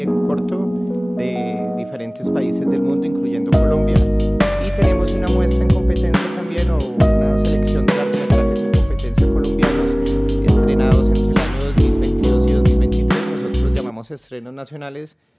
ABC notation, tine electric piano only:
X:1
M:4/4
L:1/16
Q:"Swing 16ths" 1/4=69
K:G#m
V:1 name="Tine electric piano"
[F,A,B,DG]4 B d f d2 z [F,A,CEG]2 [=G,B,CDA]4 | [G,B,DFA]4 z2 [A,=DEF=A]2 [G,C^DFB]6 z2 | [G,B,DFA]4 z2 [G,B,DFA]2 z2 [G,CEFA]2 [B,CD=GA]4 | [G,B,DFGA]4 z2 [A,=DEF=A]2 [G,C^DFB]6 z2 |]